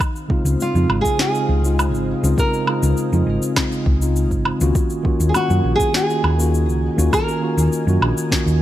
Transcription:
0.00 4.71 C4 medium
0.00 4.72 D#5 medium
0.00 4.72 F5 medium
0.00 8.61 G#5 medium
0.00 kick loud
0.00 cabasa soft
0.00 low woodblock medium
0.16 cabasa soft
0.28 0.70 C#3 medium
0.28 0.71 G#3 medium
0.28 0.71 C4 medium
0.28 0.72 D#4 medium
0.28 0.72 F4 medium
0.28 kick loud
0.45 0.54 C#2 medium
0.45 cabasa medium
0.60 1.01 F4 medium
0.60 cabasa soft
0.73 0.84 F2 medium
0.73 1.15 C#3 medium
0.73 1.15 G#3 medium
0.73 1.15 C4 medium
0.73 1.16 D#4 medium
0.73 1.16 F4 medium
0.73 cabasa soft
0.90 0.99 G#1 medium
0.90 low woodblock medium
1.01 1.19 G#4 medium
1.01 kick medium
1.01 cabasa medium
1.17 1.59 C#3 medium
1.17 1.60 G#3 medium
1.17 1.60 C4 medium
1.17 1.61 D#4 medium
1.17 1.61 F4 medium
1.17 2.35 G#4 medium
1.17 snare medium
1.17 cabasa soft
1.35 cabasa soft
1.49 1.94 C#2 medium
1.62 2.19 C#3 medium
1.62 2.19 G#3 medium
1.62 2.20 C4 medium
1.62 2.20 D#4 medium
1.62 2.21 F4 medium
1.62 cabasa medium
1.79 cabasa soft
1.79 low woodblock medium
1.94 2.13 G#1 medium
1.94 cabasa soft
2.22 2.33 C#2 medium
2.22 2.63 C#3 medium
2.22 2.64 G#3 medium
2.22 2.64 C4 medium
2.22 2.65 D#4 medium
2.22 2.65 F4 loud
2.22 cabasa medium
2.38 3.53 A#4 medium
2.38 kick loud
2.38 cabasa medium
2.54 cabasa soft
2.66 3.08 C#3 medium
2.66 3.08 G#3 medium
2.66 3.09 C4 medium
2.66 3.09 D#4 medium
2.66 3.10 F4 medium
2.66 low woodblock medium
2.83 2.92 C#2 medium
2.83 cabasa medium
2.97 cabasa medium
3.11 3.22 F2 medium
3.11 3.52 C#3 medium
3.11 3.53 G#3 medium
3.11 3.53 C4 medium
3.11 3.54 D#4 medium
3.11 3.54 F4 medium
3.11 cabasa soft
3.27 3.37 G#1 medium
3.42 cabasa medium
3.55 3.97 C#3 medium
3.55 3.97 G#3 medium
3.55 3.98 C4 medium
3.55 3.98 D#4 medium
3.55 3.99 F4 medium
3.55 kick loud
3.55 snare medium
3.55 cabasa medium
3.55 low woodblock medium
3.72 cabasa soft
3.86 4.31 C#2 medium
3.86 kick loud
4.00 4.56 C#3 medium
4.00 4.57 G#3 medium
4.00 4.57 C4 medium
4.00 4.57 D#4 medium
4.00 4.58 F4 medium
4.00 cabasa medium
4.16 cabasa medium
4.31 4.50 G#1 medium
4.31 kick medium
4.31 cabasa soft
4.45 low woodblock medium
4.59 4.70 C#2 medium
4.59 5.00 D#3 medium
4.59 5.01 A#3 medium
4.59 5.02 C#4 medium
4.59 5.02 F4 medium
4.59 5.02 F#4 medium
4.59 cabasa medium
4.75 8.61 A#4 medium
4.75 8.61 D#5 medium
4.75 kick loud
4.75 cabasa medium
4.90 cabasa soft
5.03 5.45 D#3 medium
5.03 5.46 A#3 medium
5.03 5.46 C#4 medium
5.03 5.46 F4 medium
5.03 5.47 F#4 medium
5.03 kick loud
5.20 5.30 D#2 medium
5.20 cabasa medium
5.29 5.35 G#4 medium
5.34 5.75 F#4 medium
5.34 cabasa medium
5.34 low woodblock medium
5.48 5.59 F#2 medium
5.48 5.90 D#3 medium
5.48 5.90 A#3 medium
5.48 5.90 C#4 medium
5.48 5.91 F4 medium
5.48 5.91 F#4 medium
5.48 cabasa soft
5.64 5.74 A#1 medium
5.76 5.95 G#4 medium
5.80 kick medium
5.80 cabasa medium
5.92 6.34 D#3 medium
5.92 6.35 A#3 medium
5.92 6.35 C#4 medium
5.92 6.36 F4 medium
5.92 6.36 F#4 medium
5.92 7.10 G#4 medium
5.92 snare medium
5.92 cabasa medium
6.10 cabasa soft
6.24 6.68 D#2 medium
6.24 low woodblock medium
6.37 6.94 D#3 medium
6.37 6.94 A#3 medium
6.37 6.95 C#4 medium
6.37 6.95 F4 medium
6.37 6.96 F#4 medium
6.37 cabasa medium
6.54 cabasa medium
6.68 6.88 C#2 medium
6.68 cabasa soft
6.96 7.08 D#2 loud
6.96 7.38 D#3 medium
6.96 7.38 A#3 medium
6.96 7.39 C#4 medium
6.96 7.39 F4 medium
6.96 7.40 F#4 loud
6.96 cabasa medium
7.13 8.28 A#4 loud
7.13 kick loud
7.13 cabasa medium
7.13 low woodblock medium
7.29 cabasa soft
7.40 7.83 D#3 medium
7.40 7.83 A#3 medium
7.40 7.84 C#4 medium
7.40 7.84 F4 medium
7.40 7.85 F#4 medium
7.58 7.67 D#2 medium
7.58 cabasa medium
7.73 cabasa medium
7.85 7.97 F#2 medium
7.85 8.27 D#3 medium
7.85 8.28 A#3 medium
7.85 8.28 C#4 medium
7.85 8.28 F4 medium
7.85 8.29 F#4 medium
7.85 cabasa soft
8.01 8.12 A#1 medium
8.01 low woodblock medium
8.18 cabasa medium
8.29 8.57 D#3 medium
8.29 8.58 A#3 medium
8.29 8.58 C#4 medium
8.29 8.59 F4 medium
8.29 8.59 F#4 medium
8.29 kick loud
8.29 snare medium
8.29 cabasa medium
8.46 8.61 D#2 medium
8.46 cabasa soft

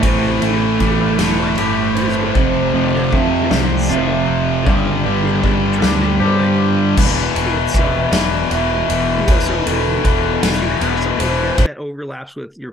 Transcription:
0.00 0.39 A1 loud
0.00 0.40 A2 medium
0.00 1.96 A2 medium
0.00 0.41 E3 medium
0.00 0.42 G3 medium
0.00 0.42 A3 medium
0.00 1.18 C4 medium
0.00 1.18 G4 medium
0.00 0.42 C5 medium
0.00 kick loud
0.00 ride medium
0.41 0.78 A1 medium
0.41 0.78 A2 medium
0.41 2.34 E3 medium
0.41 0.79 E3 medium
0.41 0.80 A3 medium
0.41 1.19 A4 medium
0.41 ride medium
0.80 1.17 A1 medium
0.80 1.16 A2 medium
0.80 1.17 E3 medium
0.80 2.35 G3 medium
0.80 1.18 A3 medium
0.80 kick medium
0.80 ride medium
1.18 1.55 E1 medium
1.18 1.55 A2 medium
1.18 1.56 E3 loud
1.18 1.57 A3 loud
1.18 1.96 C4 medium
1.18 snare loud
1.18 ride medium
1.57 2.31 G1 medium
1.57 2.32 A2 medium
1.57 2.32 E3 medium
1.57 2.33 A3 medium
1.57 2.35 G4 medium
1.57 1.96 B4 medium
1.57 ride medium
1.96 2.35 C4 medium
1.96 2.34 C5 medium
1.96 ride medium
2.34 2.72 F1 loud
2.34 2.72 F2 loud
2.34 4.28 F2 medium
2.34 2.73 C3 medium
2.34 2.73 F3 medium
2.34 3.12 C5 loud
2.34 kick loud
2.72 3.09 F1 medium
2.72 3.11 F2 medium
2.72 3.11 C3 medium
2.72 4.66 F3 medium
2.72 3.12 F3 loud
3.12 3.50 F2 medium
3.12 3.49 F2 medium
3.12 3.50 C3 medium
3.12 3.51 F3 medium
3.12 4.66 A3 medium
3.12 3.51 E5 medium
3.12 kick medium
3.50 3.87 C2 loud
3.50 3.88 F2 loud
3.50 3.89 C3 loud
3.50 3.90 F3 loud
3.50 4.27 C4 medium
3.50 3.89 D5 medium
3.50 snare loud
3.89 4.25 F1 medium
3.89 4.64 F2 medium
3.89 4.65 C3 medium
3.89 4.65 F3 medium
3.89 4.66 F4 medium
3.89 4.66 E5 medium
4.28 4.64 F1 medium
4.28 4.66 C4 medium
4.65 5.03 G1 loud
4.65 6.58 G2 medium
4.65 5.04 G2 medium
4.65 5.04 D3 loud
4.65 5.05 G3 loud
4.65 5.05 D5 loud
4.65 kick loud
5.03 5.41 G1 medium
5.03 5.42 G2 medium
5.03 5.42 D3 medium
5.03 6.97 G3 medium
5.03 5.43 G3 loud
5.03 5.81 B4 medium
5.43 5.80 G1 medium
5.43 5.79 G2 medium
5.43 5.81 D3 medium
5.43 5.81 G3 medium
5.43 kick medium
5.81 6.18 D2 medium
5.81 6.18 G2 medium
5.81 6.19 D3 loud
5.81 6.20 G3 loud
5.81 6.58 D4 medium
5.81 snare loud
6.19 6.95 G2 medium
6.19 6.93 G2 medium
6.19 6.95 D3 loud
6.19 6.95 G3 loud
6.19 6.97 G4 medium
6.19 6.58 C5 medium
6.58 6.97 D4 medium
6.58 6.97 D5 medium
6.97 7.28 E1 loud
6.97 7.35 E2 medium
6.97 7.34 B2 loud
6.97 7.36 E3 loud
6.97 7.74 B4 loud
6.97 kick loud
6.97 crash loud
7.35 7.67 E1 medium
7.35 7.73 E2 medium
7.35 7.73 B2 medium
7.35 7.74 E3 loud
7.35 ride medium
7.73 8.06 E1 medium
7.73 8.10 E2 medium
7.73 8.10 B2 loud
7.73 8.12 E3 medium
7.73 8.12 E5 medium
7.73 kick medium
7.73 ride medium
8.11 8.43 E1 loud
8.11 8.49 E2 medium
8.11 8.50 B2 medium
8.11 8.51 E3 medium
8.11 8.50 D5 loud
8.11 snare loud
8.11 ride loud
8.50 8.82 E1 medium
8.50 8.87 E2 medium
8.50 8.88 B2 loud
8.50 8.89 E3 loud
8.50 9.28 E5 medium
8.50 ride medium
8.88 9.21 E1 medium
8.88 9.25 E2 medium
8.88 9.26 B2 loud
8.88 9.28 E3 loud
8.88 ride medium
9.27 9.59 E1 loud
9.27 9.64 E2 loud
9.27 9.65 B2 loud
9.27 9.66 E3 loud
9.27 9.66 B4 loud
9.27 kick loud
9.27 ride loud
9.65 9.97 E1 medium
9.65 10.02 E2 medium
9.65 10.03 B2 medium
9.65 10.04 E3 loud
9.65 10.43 A4 medium
9.65 ride medium
10.03 10.36 E1 medium
10.03 10.41 E2 medium
10.03 10.41 B2 medium
10.03 10.42 E3 loud
10.03 kick medium
10.03 ride medium
10.42 10.74 E1 medium
10.42 10.79 E2 medium
10.42 10.80 B2 loud
10.42 10.80 E3 medium
10.42 snare loud
10.42 ride loud
10.80 11.12 E1 medium
10.80 11.18 E2 loud
10.80 11.18 B2 medium
10.80 11.19 E3 loud
10.80 11.20 B4 medium
10.80 ride medium
11.18 11.50 E1 loud
11.18 11.55 E2 medium
11.18 11.56 B2 loud
11.18 11.56 E3 loud
11.18 11.57 C5 medium
11.18 ride medium
11.58 11.66 A1 loud
11.58 11.66 A2 medium
11.58 11.66 E3 loud
11.58 11.66 A3 loud
11.58 11.66 C5 loud
11.58 kick loud
11.58 ride loud

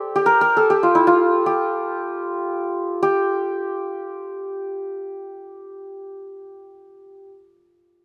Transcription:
0.00 0.15 G4 medium
0.00 0.32 A4 medium
0.00 0.74 C5 medium
0.00 0.50 D5 medium
0.16 0.70 G4 medium
0.26 0.41 A#4 medium
0.41 0.63 A#4 medium
0.57 3.51 A4 medium
0.70 1.46 G4 medium
0.83 1.01 F4 medium
0.95 1.13 E4 medium
1.07 4.44 F4 medium
1.46 3.02 G4 medium
3.03 7.27 G4 medium

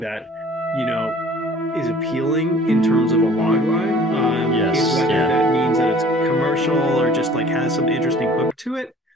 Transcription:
0.13 8.51 E3 medium
0.13 8.51 E4 medium
0.13 1.56 E5 loud
0.72 8.51 E5 medium
1.54 2.48 E4 medium
1.66 8.51 F#5 medium
2.22 8.51 B5 medium
2.68 6.01 A3 soft
3.39 7.29 E3 soft
3.86 4.13 F#4 medium
4.11 4.80 G4 medium
4.79 5.76 A4 medium
5.13 7.19 F#5 soft
5.75 6.68 B4 medium
6.60 8.51 D4 soft
6.68 7.35 B4 medium
7.62 8.51 B3 medium
8.11 8.51 A4 soft

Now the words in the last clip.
that, you know, is appealing in terms of a log line. Um, Yes, it- whether yeah. that means that it's commercial or just like has some interesting hook to it.